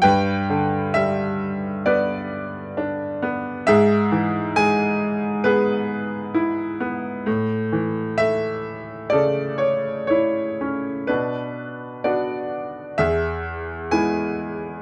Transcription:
<<
  \new Staff \with { instrumentName = "Grand piano" } { \time 4/4 \key a \mixolydian \tempo 4 = 65 << { g''4 e''4 d''4. r8 | e''4 gis''4 b'4. r8 | r4 e''4 d''8 cis''8 cis''8. r16 | \key e \dorian b'4 d''4 e''4 gis''4 | } \\ { b'2 b'2 | gis'2 gis'2 | r2 a'2 | d'2 gis'2 | } >> }
  \new Staff \with { instrumentName = "Grand piano" } { \time 4/4 \key a \mixolydian g,8 d8 g4 b4 d'8 b8 | gis,8 e8 gis4 b4 e'8 b8 | a,8 e8 a4 cis4 e'8 cis'8 | \key e \dorian b,4 <b d' fis'>4 e,4 <gis b e'>4 | }
>>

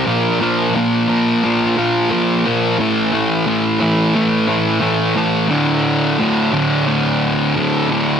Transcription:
\new Staff \with { instrumentName = "Distorted electric guitar" } { \clef bass \time 4/4 \key a \mixolydian \tempo 4 = 88 <bes, f bes>8 <bes, f bes>8 <bes, f bes>8 <bes, f bes>8 <bes, f bes>8 <bes, f bes>8 <bes, f bes>8 <bes, f bes>8 | <a, e a>8 <a, e a>8 <a, e a>8 <a, e a>8 <a, e a>8 <a, e a>8 <a, e a>8 <a, e a>8 | <d, a, d>4 <d, a, d>8 <d, a, d>8 <d, a, d>4 <d, a, d>8 <d, a, d>8 | }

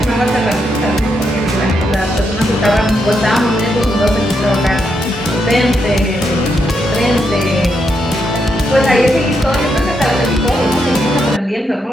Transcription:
<<
  \new Staff \with { instrumentName = "Lead electric guitar" } { \time 4/4 \key g \lydian \tempo 4 = 126 b'2. r4 | r4. e''8 c''4 a'4 | d''4. a'4. b'4~ | b'8 r4. cis''4 d''4 |
e''8 a'2~ a'8 r4 | cis''4 d''8 b'8 a'4 b'8 b'8 | }
  \new Staff \with { instrumentName = "Clean electric guitar" } { \time 4/4 \key g \lydian <a, e a>8 <a, e>8 <d a d'>8 <d a d'>8 <d a>8 <d a d'>8 <c g c'>8 <c g>8 | <b e' a' cis''>8 r4 <b e' a' cis''>8 r4 <b e' a' cis''>8 r8 | <g d' g' d''>8 r4 <c g c' g'>8 r4 <a cis' e' b'>8 r8 | <g d' e' b'>8 r4 <g d' e' b'>8 r4 <g d' e' b'>8 r8 |
<e b e' b'>8 r4 <a e' a' e''>8 r4 <g d' e' b'>8 r8 | <a d' fis' b'>8 r4 <a d' fis' b'>8 r4 <d a b fis'>8 r8 | }
  \new Staff \with { instrumentName = "Distorted electric guitar" } { \time 4/4 \key g \lydian <a e' a'>4 <d a d'>4 <d a d'>4 <b, fis b>8 <g d' g'>8 | r1 | r1 | r1 |
r1 | <d a d'>8 r8 <c g c'>8 <d a>8 <f c' f'>4 <d a d'>4 | }
  \new Staff \with { instrumentName = "Distorted electric guitar" } { \clef bass \time 4/4 \key g \lydian r1 | <a, e a>8 r8 <g, d g>8 <a, e>8 <c g c'>4 <a, e a>4 | <g d' g'>4 <c g c'>4 <e b e'>8 r8 <a, e a>8 <c g c'>8 | <g, d g>8 r8 <e, b, e>8 <g, d>8 <a, e a>4 <g, d g>4 |
<e b e'>4 <a, e a>4 <d a d'>8 r8 <g, d g>8 <a, e a>8 | <d a d'>8 r8 <c g c'>8 <d a>8 <f c' f'>4 <d a d'>4 | }
  \new Staff \with { instrumentName = "Picked electric bass" } { \clef bass \time 4/4 \key g \lydian a,4 d,4 d,4 b,,8 g,8 | a,,8 r8 g,,8 a,,8 c,4 a,,4 | g,4 c,4 e,8 r8 a,,8 c,8 | g,,8 r8 e,,8 g,,8 a,,4 g,,4 |
e,4 a,,4 d,8 r8 g,,8 a,,8 | d,8 r8 c,8 d,8 f,4 d,4 | }
  \new DrumStaff \with { instrumentName = "Drums" } \drummode { \time 4/4 <bd cymr>8 cymr8 <cymr sn>8 cymr8 <bd cymr>8 cymr8 sn8 toml16 tomfh16 | <cymc bd>8 <bd cymr>8 <cymr sn>8 cymr16 bd16 <bd cymr>8 cymr8 <cymr sn>8 cymr8 | <bd cymr>8 <bd cymr>8 <cymr sn>8 cymr16 bd16 <bd cymr>8 cymr8 <cymr sn>8 cymr8 | <bd cymr>8 <bd cymr>8 <cymr sn>8 cymr16 bd16 <bd cymr>8 cymr8 <cymr sn>8 cymr8 |
<bd cymr>8 <bd cymr>8 <cymr sn>8 cymr16 bd16 <bd cymr>8 cymr8 <cymr sn>8 sn16 bd16 | <bd cymr>8 <bd cymr>8 <cymr sn>8 cymr16 bd16 <bd cymr>8 cymr8 <cymr sn>8 cymr16 sn16 | }
>>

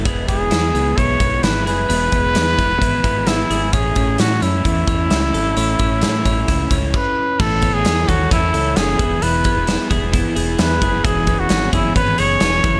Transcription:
<<
  \new Staff \with { instrumentName = "Trumpet" } { \time 4/4 \key a \lydian \tempo 4 = 131 r8 gis'4. cis''4 b'8 b'8~ | b'2. e'4 | gis'4 fis'8 e'2~ e'8~ | e'2. b'4 |
a'8. gis'8. fis'8 e'4 gis'4 | b'4. r4. b'4 | gis'8. fis'8. e'8 b'8 cis''4. | }
  \new Staff \with { instrumentName = "Clean electric guitar" } { \time 4/4 \key a \lydian <b gis'>8 b8 e'8 b8 e'8 b8 e'8 gis'8 | <b gis'>8 b8 e'8 b8 e'8 b8 e'8 gis'8 | cis'8 cis'8 e'8 cis'8 e'8 cis'8 e'8 a'8 | <cis' a'>8 cis'8 e'8 cis'8 e'8 cis'8 r4 |
e8 b8 b16 cis'16 a'8 cis'8 a'8 cis'8 e8 | e8 b8 e'8 gis'8 e'8 gis'8 e'8 gis'8 | e8 b8 cis'8 gis'8 cis'8 gis'8 b16 cis'16 e8 | }
  \new Staff \with { instrumentName = "Overdriven electric guitar" } { \time 4/4 \key a \lydian <e gis b e'>8 <gis b e'>8 <e gis b e'>8 <gis b e'>8 <e gis b e'>8 <gis b e'>8 <e gis b e'>8 <gis b e'>8 | <e gis b e'>8 <gis b e'>8 <e gis b e'>8 <gis b e'>8 <e gis b e'>8 <gis b e'>8 <e gis b e'>8 <gis b e'>8 | <a, e a cis' e'>8 <a cis' e'>8 <a, e a cis' e'>8 <a cis' e'>8 <e a cis' e'>8 <a cis' e'>8 <a, e a cis' e'>8 <a cis' e'>8 | <a, e a cis' e'>8 <a cis' e'>8 <a, e a cis' e'>8 <a cis' e'>8 <e a cis' e'>8 <a cis' e'>8 r4 |
<a b e' a' cis''>8 <e' a' cis''>8 <b e' a' cis''>8 <e' a' cis''>8 <a b e' a' cis''>8 <e' a' cis''>8 <b e' a' cis''>8 <b e' gis'>8 | <e b e' gis'>8 <b e' gis'>8 <e b e' gis'>8 <b e' gis'>8 <e b e' gis'>8 <b e' gis'>8 <e b e' gis'>8 <b e' gis'>8 | <e b cis' gis'>8 <b cis' gis'>8 <e b cis' gis'>8 <b cis' gis'>8 <e b cis' gis'>8 <b cis' gis'>8 <e b cis' gis'>8 <cis' e' a'>8 | }
  \new Staff \with { instrumentName = "Fingered electric bass" } { \clef bass \time 4/4 \key a \lydian e,,8 e,,8 e,8 cis,8 b,,8 b,,8 gis,,8 fis,,8 | e,,8 e,,8 e,8 e,,8 gis,,8 gis,,4 gis,,8 | a,,8 a,,8 a,8 fis,8 e,8 e,8 cis,8 gis,,8 | a,,8 a,,8 a,8 a,,8 cis,8 cis,8 r4 |
a,,8. a,,16 e,8 dis,8 e,8 cis,8 fis,,8 e,,8 | e,,8 r16 e,,8 r16 e,,8. r16 e,,8 e,8 fis,,8 | e,,8. e,,16 gis,,8 fis,,8 gis,,8 fis,,8 e,,8 fis,,8 | }
  \new DrumStaff \with { instrumentName = "Drums" } \drummode { \time 4/4 <hh bd>8 <hh bd>8 <hh sn>8 hh8 <hh bd>8 <hh bd>8 <hh sn>8 hh8 | hh8 <hh bd>8 <hh sn>8 <hh bd>8 <hh bd>8 <hh bd>8 <hh sn>8 hh8 | <hh bd>8 <hh bd>8 <hh sn>8 hh8 <hh bd>8 <hh bd>8 <hh sn>8 hh8 | hh8 <hh bd>8 <hh sn>8 <hh bd>8 <hh bd sn>8 <hh bd>8 <cymc bd>4 |
<cymc bd>8 <hh bd>8 <hh sn>8 <hh bd>8 <hh bd sn>8 hh8 <hh sn>8 <hh bd>8 | hh8 <hh bd>8 <hh sn>8 <hh bd>8 <hh bd>8 hh8 <hh sn>8 <hh bd>8 | <hh bd>8 <hh bd>8 <hh sn>8 <hh bd>8 <hh bd>8 hh8 <hh sn>8 <hh bd>8 | }
>>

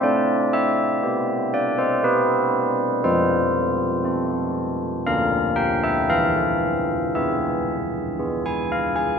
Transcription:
<<
  \new Staff \with { instrumentName = "Church bells" } { \time 3/4 \key e \phrygian \tempo 4 = 59 d''8 e''4 d''16 c''16 b'4 | c''2 f''8 g''16 e''16 | f''4 e''4 r16 gis''16 f''16 gis''16 | }
  \new Staff \with { instrumentName = "Church bells" } { \time 3/4 \key e \phrygian a4 <b g'>4 <b g'>4 | f4 <c' a'>4 <d bes bes'>4 | e4 <b gis'>4 <b gis'>4 | }
>>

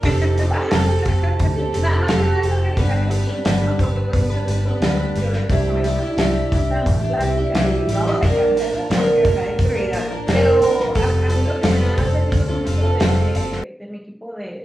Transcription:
<<
  \new Staff \with { instrumentName = "Twelve-string acoustic guitar" } { \time 4/4 \key f \lydian \tempo 4 = 88 <f c' g' a'>8 <f c' g' a'>16 <c' g' a'>16 <f c' g' a'>8 <f c' g' a'>8. <c' g' a'>16 <f c' g' a'>16 <c' g' a'>16 <f c' g' a'>8 <f c' g' a'>8 | <g, d g b d' b'>8 <g b d' b'>16 <g b d' b'>16 <g, d g b d' b'>8 <g b d' b'>8. <g b d' b'>16 <g b d' b'>16 <g b d' b'>16 <g, d g b d' b'>8 <g b d' b'>8 | <c g d' e' g'>8 <g d' e' g'>16 <d' e' g'>16 <c g d' e' g'>8 <g d' e' g'>8. <d' e' g'>16 <g d' e' g'>16 <d' e' g'>16 <c g d' e' g'>8 <g d' e' g'>16 <d' e' g'>16 | <bes, d f bes d' bes'>8 <f bes d' bes'>16 <f bes d' bes'>16 <bes, d f bes d' bes'>8 <f bes d' bes'>8. <f bes d' bes'>16 <f bes d' bes'>16 <f bes d' bes'>16 <bes, d f bes d' bes'>8 <f bes d' bes'>8 |
<f g c' f' a'>8 <g c' f' a'>16 <c' f' a'>16 <f g c' f' a'>8 <g c' f' a'>8. <c' f' a'>16 <g c' f' a'>16 <c' f' a'>16 <f g c' f' a'>8 <g c' f' a'>8 | }
  \new Staff \with { instrumentName = "Fingered electric bass" } { \clef bass \time 4/4 \key f \lydian f,,4 f,,8 f,,8 d,8 f,,8 f,,8 f,,8 | g,,4 g,,8 g,,8 g,,8 g,,8 d,8 g,,8 | c,4 c,8 c,8 a,,8 c,8 c,8 a,,8 | bes,,4 bes,,8 bes,,8 bes,,8 bes,,8 f,,8 bes,,8 |
f,,4 f,,8 f,,8 d,8 f,,8 f,,8 fis,,8 | }
  \new DrumStaff \with { instrumentName = "Drums" } \drummode { \time 4/4 <hho bd>8 hho8 <hho sn>8 <hho bd>8 <hho bd>8 hho8 <hho sn>8 hho8 | <hho bd>8 hho8 <hho sn>8 <hho bd>8 <hho bd>8 hho8 <hho sn>8 hho16 sn16 | <hho bd>8 hho8 <hho sn>8 <hho bd>8 <hho bd>8 hho8 <hho sn>8 hho16 sn16 | <hho bd>8 hho8 <hho sn>8 <hho bd>8 <hho bd>8 hho8 <hho sn>8 hho16 sn16 |
<hho bd>8 hho8 <hho sn>8 <hho bd>8 <hho bd>8 hho8 <hho sn>8 hho16 sn16 | }
>>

